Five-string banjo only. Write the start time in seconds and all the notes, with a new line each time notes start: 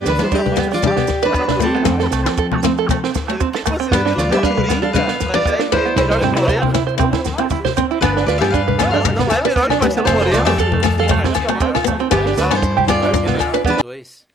0.08 B4
0.20 B3
0.32 D4
0.46 B4
0.58 B3
0.72 D4
0.97 B3
1.23 B4
1.34 B3
1.48 D4
1.60 muted five-string banjo stroke
1.75 B3
1.86 C4
2.00 A4
2.13 A3
2.26 C4
2.38 A4
2.52 A3
2.64 C4
2.79 A4
2.90 A3
3.04 C4
3.28 A3
3.40 C4
3.54 A4
3.66 A3
3.80 C4
3.92 B3
4.05 D4
4.31 B3
4.43 D4
4.57 B4
4.69 B3
4.82 D4
5.09 B3
5.34 B4
5.46 B3
5.60 D4
5.72 B4
5.85 B3
5.97 E4
6.11 C5
6.24 C4
6.36 E4
6.48 C5
6.62 C4
6.75 E4
6.87 C5
6.99 C4
7.13 E4
7.39 C4
7.51 E4
7.65 C5
7.77 C4
7.91 E4
8.03 B3
8.17 D4
8.28 B4
8.42 B3
8.54 D4
8.68 B4
8.80 B3
8.93 D4
9.20 B3
9.45 B4
9.56 B3
9.71 D4
9.82 B4
9.97 B3
10.09 C4
10.22 A4
10.34 A3
10.47 A3
10.60 A4
10.73 A3
10.86 muted five-string banjo stroke
11.00 A4
11.11 A3
11.25 C4
11.50 A3
11.62 C4
11.76 F4
11.88 A3
12.00 C4
12.12 B3
12.27 D4
12.38 B4
12.51 B3
12.63 muted five-string banjo stroke
12.77 G4
12.89 B3
13.02 D4
13.28 B3
13.54 B4
13.65 B3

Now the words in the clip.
não. É centroavante é sapo, só dá pulinho na área. Mas o que, que vocês viram do Turim, cara, pra achar ele me- melhor que o Moreno? Eu não acho o Churim bom. Não, Mas não que é melhor que o Marcelo bom. Eu Moreno. não acho, se O Ricardinho movimenta é mais, corre mais. Ah, o Ricardinho. O Ricardinho é melhor que os dois.